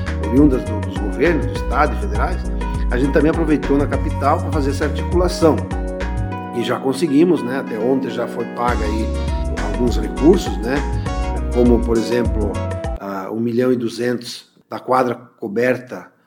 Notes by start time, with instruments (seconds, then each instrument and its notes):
Already playing: kora A#4 C#5 D#5
0.06 analog synth bass D#2, tine electric piano F#3 C#4 D#4 A#4, soft synth lead C#5, clap, shaker
0.23 kora A#4, cross-stick, high agogo, shaker
0.37 soft synth lead D#5, kick, shaker
0.53 kora G#4, shaker
0.65 analog synth bass F#2, tine electric piano F#3 C#4 D#4 F#4, kora A#4, high agogo, shaker
0.83 soft synth lead C#5, cross-stick, shaker
0.96 kora F#4, kick, cross-stick, low woodblock, shaker
1.12 shaker
1.25 analog synth bass A#1, tine electric piano F#3 C#4 D#4 A#4, kora G#4, soft synth lead B4, cross-stick, clap, high agogo
1.42 mid tom, shaker
1.54 analog synth bass B1, tine electric piano F#3 B3 D#4, kora B4, kick, cross-stick, shaker
1.71 high agogo, shaker
1.86 kora D#5, shaker
2.01 shaker
2.15 kick, high agogo, low woodblock, shaker
2.32 kora C#5, shaker
2.44 analog synth bass G#1, tine electric piano F#3 B3 D#4 G#4, shaker
2.61 kora B4, cross-stick, high agogo, shaker
2.74 kick, shaker
2.90 kora G#4, shaker
3.03 analog synth bass A#1, tine electric piano F#3 B3 D#4 G#4, kora A#4, high agogo, shaker
3.20 cross-stick, shaker
3.33 kora F#4, kick, cross-stick, low woodblock, shaker
3.50 shaker
3.62 analog synth bass E1, tine electric piano F#3 B3 D#4 G#4, kora G#4, soft synth lead C#5, cross-stick, clap, high agogo
3.80 mid tom, shaker
3.92 analog synth bass F#2, tine electric piano F#3 A#3 C#4 A#4, kora A#4, kick, cross-stick, shaker
4.09 high agogo, shaker
4.24 kora D#5, shaker
4.39 shaker
4.53 kick, high agogo, low woodblock, shaker
4.69 kora C#5, shaker
4.81 analog synth bass D#2, tine electric piano F#3 C#4 D#4 A#4, soft synth lead C#5, clap, shaker
4.99 kora A#4, cross-stick, high agogo, shaker
5.12 soft synth lead D#5, kick, shaker
5.28 kora G#4, shaker
5.41 analog synth bass F#2, tine electric piano F#3 C#4 D#4 A#4, kora A#4, high agogo, shaker
5.58 soft synth lead C#5, cross-stick, shaker
5.71 kora F#4, kick, cross-stick, low woodblock, shaker
5.88 shaker
6.00 analog synth bass A#1, tine electric piano F#3 C#4 D#4 C#5, kora G#4, soft synth lead F#5, cross-stick, clap, high agogo
6.17 mid tom, shaker
6.30 tine electric piano F#3 B3 D#4 A#4, kora B4
6.61 kora D#5
7.07 kora C#5
7.19 tine electric piano F#3 B3 D#4 G#4
7.37 kora B4
7.67 kora G#4
7.78 tine electric piano F#3 B3 D#4 B4, kora A#4
8.09 kora F#4, tine electric piano G#4 C#5
8.25 tine electric piano A#4 D#5
8.40 kora G#4
8.55 tine electric piano F#4 B4
8.67 analog synth bass C#2, tine electric piano E3 B3 C#4 D#4 F#4, analog synth pad E3 B3 D#4 F#4, horn section C#4 C#5, soft synth lead C#5, kick, cross-stick, crash, shaker
8.84 high agogo, shaker
8.99 shaker
9.14 horn section A#3 A#4, shaker
9.28 soft synth lead E5, kick, high agogo, shaker
9.45 shaker
9.56 analog synth bass F#1, tine electric piano F#3 B3 C#4 E4 G#4, analog synth pad G#3, horn section B3 B4, clap, open hi-hat, shaker
9.74 cross-stick, high agogo, shaker
9.87 soft synth lead F#5, kick, shaker
10.02 tine electric piano F#3 B3 C#4 E4 G#4, shaker
10.17 analog synth bass G#1, horn section C#4 C#5, high agogo, shaker
10.33 cross-stick, shaker
10.46 soft synth lead G#5, kick, cross-stick, low woodblock, shaker
10.63 shaker
10.76 analog synth bass A#1, cross-stick, clap, open hi-hat, high agogo
10.93 mid tom, shaker
11.05 analog synth bass B1, analog synth pad C#3 D#4 A#4, tine electric piano F#3 B3 C#4 D4 A#4, horn section C#4 C#5, soft synth lead F#5, kick, cross-stick, shaker
11.13 tine electric piano D#4
11.22 high agogo, shaker
11.36 soft synth lead D#5, shaker
11.52 horn section A#3 A#4, shaker
11.66 soft synth lead C#5, kick, high agogo, shaker
11.83 shaker
11.94 tine electric piano F#3 B3 C#4 D#4 A#4, horn section B3 B4, soft synth lead C#5, open hi-hat, shaker
12.12 cross-stick, high agogo, shaker
12.24 analog synth bass E2, analog synth pad E3 G#3 E4, tine electric piano G#3 B3 D#4 E4 B4, soft synth lead E5, kick, shaker
12.40 tine electric piano G#3 B3 E4 B4, shaker
12.54 analog synth bass F#2, horn section C#4 C#5, soft synth lead E5, high agogo, shaker
12.71 cross-stick, shaker
12.84 kick, cross-stick, low woodblock, shaker